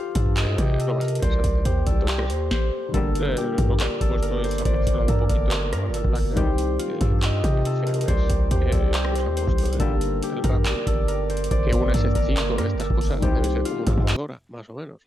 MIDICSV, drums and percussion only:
0, 0, Header, 1, 2, 480
1, 0, Start_track
1, 0, Key_signature, -2, "minor"
1, 0, Tempo, 428571
1, 1372, Time_signature, 4, 2, 24, 8
1, 15865, End_track
2, 0, Start_track
2, 0, Title_t, "Drums"
2, 169, Note_on_c, 9, 42, 85
2, 171, Note_on_c, 9, 36, 103
2, 281, Note_off_c, 9, 42, 0
2, 283, Note_off_c, 9, 36, 0
2, 292, Note_on_c, 9, 36, 89
2, 404, Note_off_c, 9, 36, 0
2, 411, Note_on_c, 9, 39, 110
2, 412, Note_on_c, 9, 42, 75
2, 523, Note_off_c, 9, 39, 0
2, 524, Note_off_c, 9, 42, 0
2, 651, Note_on_c, 9, 36, 96
2, 653, Note_on_c, 9, 42, 77
2, 763, Note_off_c, 9, 36, 0
2, 765, Note_off_c, 9, 42, 0
2, 892, Note_on_c, 9, 42, 69
2, 1004, Note_off_c, 9, 42, 0
2, 1132, Note_on_c, 9, 42, 43
2, 1212, Note_off_c, 9, 42, 0
2, 1212, Note_on_c, 9, 42, 57
2, 1292, Note_off_c, 9, 42, 0
2, 1292, Note_on_c, 9, 42, 68
2, 1372, Note_off_c, 9, 42, 0
2, 1372, Note_on_c, 9, 36, 111
2, 1372, Note_on_c, 9, 42, 73
2, 1484, Note_off_c, 9, 36, 0
2, 1484, Note_off_c, 9, 42, 0
2, 1611, Note_on_c, 9, 36, 91
2, 1612, Note_on_c, 9, 42, 90
2, 1723, Note_off_c, 9, 36, 0
2, 1724, Note_off_c, 9, 42, 0
2, 1852, Note_on_c, 9, 36, 87
2, 1852, Note_on_c, 9, 42, 84
2, 1964, Note_off_c, 9, 36, 0
2, 1964, Note_off_c, 9, 42, 0
2, 2090, Note_on_c, 9, 42, 82
2, 2092, Note_on_c, 9, 36, 107
2, 2202, Note_off_c, 9, 42, 0
2, 2204, Note_off_c, 9, 36, 0
2, 2333, Note_on_c, 9, 39, 111
2, 2333, Note_on_c, 9, 42, 78
2, 2445, Note_off_c, 9, 39, 0
2, 2445, Note_off_c, 9, 42, 0
2, 2452, Note_on_c, 9, 37, 90
2, 2564, Note_off_c, 9, 37, 0
2, 2574, Note_on_c, 9, 42, 75
2, 2686, Note_off_c, 9, 42, 0
2, 2812, Note_on_c, 9, 36, 113
2, 2812, Note_on_c, 9, 38, 93
2, 2924, Note_off_c, 9, 36, 0
2, 2924, Note_off_c, 9, 38, 0
2, 3293, Note_on_c, 9, 36, 112
2, 3293, Note_on_c, 9, 42, 74
2, 3405, Note_off_c, 9, 36, 0
2, 3405, Note_off_c, 9, 42, 0
2, 3533, Note_on_c, 9, 42, 90
2, 3645, Note_off_c, 9, 42, 0
2, 3772, Note_on_c, 9, 42, 83
2, 3884, Note_off_c, 9, 42, 0
2, 4011, Note_on_c, 9, 42, 82
2, 4012, Note_on_c, 9, 36, 107
2, 4123, Note_off_c, 9, 42, 0
2, 4124, Note_off_c, 9, 36, 0
2, 4133, Note_on_c, 9, 36, 93
2, 4245, Note_off_c, 9, 36, 0
2, 4252, Note_on_c, 9, 39, 113
2, 4253, Note_on_c, 9, 42, 79
2, 4364, Note_off_c, 9, 39, 0
2, 4365, Note_off_c, 9, 42, 0
2, 4492, Note_on_c, 9, 36, 95
2, 4493, Note_on_c, 9, 42, 77
2, 4604, Note_off_c, 9, 36, 0
2, 4605, Note_off_c, 9, 42, 0
2, 4733, Note_on_c, 9, 42, 70
2, 4845, Note_off_c, 9, 42, 0
2, 4973, Note_on_c, 9, 42, 42
2, 5053, Note_off_c, 9, 42, 0
2, 5053, Note_on_c, 9, 42, 56
2, 5132, Note_off_c, 9, 42, 0
2, 5132, Note_on_c, 9, 42, 69
2, 5212, Note_off_c, 9, 42, 0
2, 5212, Note_on_c, 9, 42, 74
2, 5213, Note_on_c, 9, 36, 112
2, 5324, Note_off_c, 9, 42, 0
2, 5325, Note_off_c, 9, 36, 0
2, 5452, Note_on_c, 9, 36, 93
2, 5452, Note_on_c, 9, 42, 94
2, 5564, Note_off_c, 9, 36, 0
2, 5564, Note_off_c, 9, 42, 0
2, 5692, Note_on_c, 9, 42, 85
2, 5693, Note_on_c, 9, 36, 92
2, 5804, Note_off_c, 9, 42, 0
2, 5805, Note_off_c, 9, 36, 0
2, 5930, Note_on_c, 9, 42, 84
2, 5932, Note_on_c, 9, 36, 109
2, 6042, Note_off_c, 9, 42, 0
2, 6044, Note_off_c, 9, 36, 0
2, 6172, Note_on_c, 9, 39, 115
2, 6173, Note_on_c, 9, 42, 81
2, 6284, Note_off_c, 9, 39, 0
2, 6285, Note_off_c, 9, 42, 0
2, 6413, Note_on_c, 9, 37, 73
2, 6414, Note_on_c, 9, 42, 81
2, 6525, Note_off_c, 9, 37, 0
2, 6526, Note_off_c, 9, 42, 0
2, 6653, Note_on_c, 9, 42, 72
2, 6765, Note_off_c, 9, 42, 0
2, 6771, Note_on_c, 9, 36, 101
2, 6883, Note_off_c, 9, 36, 0
2, 6893, Note_on_c, 9, 46, 75
2, 7005, Note_off_c, 9, 46, 0
2, 7131, Note_on_c, 9, 42, 73
2, 7132, Note_on_c, 9, 36, 113
2, 7243, Note_off_c, 9, 42, 0
2, 7244, Note_off_c, 9, 36, 0
2, 7371, Note_on_c, 9, 42, 88
2, 7483, Note_off_c, 9, 42, 0
2, 7610, Note_on_c, 9, 42, 86
2, 7722, Note_off_c, 9, 42, 0
2, 7849, Note_on_c, 9, 42, 84
2, 7851, Note_on_c, 9, 36, 104
2, 7961, Note_off_c, 9, 42, 0
2, 7963, Note_off_c, 9, 36, 0
2, 7971, Note_on_c, 9, 36, 93
2, 8083, Note_off_c, 9, 36, 0
2, 8091, Note_on_c, 9, 39, 115
2, 8092, Note_on_c, 9, 42, 81
2, 8203, Note_off_c, 9, 39, 0
2, 8204, Note_off_c, 9, 42, 0
2, 8331, Note_on_c, 9, 36, 96
2, 8333, Note_on_c, 9, 42, 78
2, 8443, Note_off_c, 9, 36, 0
2, 8445, Note_off_c, 9, 42, 0
2, 8572, Note_on_c, 9, 42, 70
2, 8684, Note_off_c, 9, 42, 0
2, 8812, Note_on_c, 9, 42, 42
2, 8892, Note_off_c, 9, 42, 0
2, 8892, Note_on_c, 9, 42, 58
2, 8972, Note_off_c, 9, 42, 0
2, 8972, Note_on_c, 9, 42, 70
2, 9052, Note_off_c, 9, 42, 0
2, 9052, Note_on_c, 9, 36, 110
2, 9052, Note_on_c, 9, 42, 76
2, 9164, Note_off_c, 9, 36, 0
2, 9164, Note_off_c, 9, 42, 0
2, 9291, Note_on_c, 9, 36, 98
2, 9292, Note_on_c, 9, 42, 92
2, 9403, Note_off_c, 9, 36, 0
2, 9404, Note_off_c, 9, 42, 0
2, 9532, Note_on_c, 9, 42, 85
2, 9533, Note_on_c, 9, 36, 89
2, 9644, Note_off_c, 9, 42, 0
2, 9645, Note_off_c, 9, 36, 0
2, 9771, Note_on_c, 9, 42, 85
2, 9772, Note_on_c, 9, 36, 102
2, 9883, Note_off_c, 9, 42, 0
2, 9884, Note_off_c, 9, 36, 0
2, 10012, Note_on_c, 9, 39, 113
2, 10013, Note_on_c, 9, 42, 79
2, 10124, Note_off_c, 9, 39, 0
2, 10125, Note_off_c, 9, 42, 0
2, 10133, Note_on_c, 9, 37, 96
2, 10245, Note_off_c, 9, 37, 0
2, 10254, Note_on_c, 9, 42, 74
2, 10366, Note_off_c, 9, 42, 0
2, 10494, Note_on_c, 9, 42, 69
2, 10606, Note_off_c, 9, 42, 0
2, 10612, Note_on_c, 9, 36, 100
2, 10724, Note_off_c, 9, 36, 0
2, 10734, Note_on_c, 9, 42, 57
2, 10734, Note_on_c, 9, 46, 73
2, 10813, Note_off_c, 9, 42, 0
2, 10813, Note_on_c, 9, 42, 58
2, 10846, Note_off_c, 9, 46, 0
2, 10894, Note_off_c, 9, 42, 0
2, 10894, Note_on_c, 9, 42, 57
2, 10973, Note_off_c, 9, 42, 0
2, 10973, Note_on_c, 9, 36, 113
2, 10973, Note_on_c, 9, 42, 76
2, 11085, Note_off_c, 9, 36, 0
2, 11085, Note_off_c, 9, 42, 0
2, 11213, Note_on_c, 9, 42, 87
2, 11325, Note_off_c, 9, 42, 0
2, 11453, Note_on_c, 9, 42, 86
2, 11565, Note_off_c, 9, 42, 0
2, 11691, Note_on_c, 9, 42, 83
2, 11693, Note_on_c, 9, 36, 105
2, 11803, Note_off_c, 9, 42, 0
2, 11805, Note_off_c, 9, 36, 0
2, 11813, Note_on_c, 9, 36, 93
2, 11925, Note_off_c, 9, 36, 0
2, 11933, Note_on_c, 9, 39, 114
2, 11934, Note_on_c, 9, 42, 79
2, 12045, Note_off_c, 9, 39, 0
2, 12046, Note_off_c, 9, 42, 0
2, 12172, Note_on_c, 9, 36, 97
2, 12174, Note_on_c, 9, 42, 79
2, 12284, Note_off_c, 9, 36, 0
2, 12286, Note_off_c, 9, 42, 0
2, 12414, Note_on_c, 9, 42, 68
2, 12526, Note_off_c, 9, 42, 0
2, 12653, Note_on_c, 9, 42, 42
2, 12733, Note_off_c, 9, 42, 0
2, 12733, Note_on_c, 9, 42, 57
2, 12813, Note_off_c, 9, 42, 0
2, 12813, Note_on_c, 9, 42, 69
2, 12893, Note_off_c, 9, 42, 0
2, 12893, Note_on_c, 9, 36, 113
2, 12893, Note_on_c, 9, 42, 76
2, 13005, Note_off_c, 9, 36, 0
2, 13005, Note_off_c, 9, 42, 0
2, 13132, Note_on_c, 9, 36, 94
2, 13133, Note_on_c, 9, 42, 90
2, 13244, Note_off_c, 9, 36, 0
2, 13245, Note_off_c, 9, 42, 0
2, 13373, Note_on_c, 9, 36, 88
2, 13373, Note_on_c, 9, 42, 86
2, 13485, Note_off_c, 9, 36, 0
2, 13485, Note_off_c, 9, 42, 0
2, 13611, Note_on_c, 9, 42, 85
2, 13612, Note_on_c, 9, 36, 103
2, 13723, Note_off_c, 9, 42, 0
2, 13724, Note_off_c, 9, 36, 0
2, 13853, Note_on_c, 9, 39, 115
2, 13854, Note_on_c, 9, 42, 80
2, 13965, Note_off_c, 9, 39, 0
2, 13966, Note_off_c, 9, 42, 0
2, 14094, Note_on_c, 9, 37, 71
2, 14094, Note_on_c, 9, 42, 81
2, 14206, Note_off_c, 9, 37, 0
2, 14206, Note_off_c, 9, 42, 0
2, 14333, Note_on_c, 9, 42, 69
2, 14445, Note_off_c, 9, 42, 0
2, 14452, Note_on_c, 9, 36, 99
2, 14564, Note_off_c, 9, 36, 0
2, 14573, Note_on_c, 9, 46, 74
2, 14685, Note_off_c, 9, 46, 0
2, 14812, Note_on_c, 9, 36, 113
2, 14812, Note_on_c, 9, 42, 77
2, 14924, Note_off_c, 9, 36, 0
2, 14924, Note_off_c, 9, 42, 0
2, 15052, Note_on_c, 9, 42, 90
2, 15164, Note_off_c, 9, 42, 0
2, 15292, Note_on_c, 9, 42, 83
2, 15404, Note_off_c, 9, 42, 0
2, 15530, Note_on_c, 9, 42, 84
2, 15532, Note_on_c, 9, 36, 107
2, 15642, Note_off_c, 9, 42, 0
2, 15644, Note_off_c, 9, 36, 0
2, 15652, Note_on_c, 9, 36, 91
2, 15764, Note_off_c, 9, 36, 0
2, 15773, Note_on_c, 9, 39, 110
2, 15774, Note_on_c, 9, 42, 80
2, 15865, Note_off_c, 9, 39, 0
2, 15865, Note_off_c, 9, 42, 0
2, 15865, End_track
0, 0, End_of_file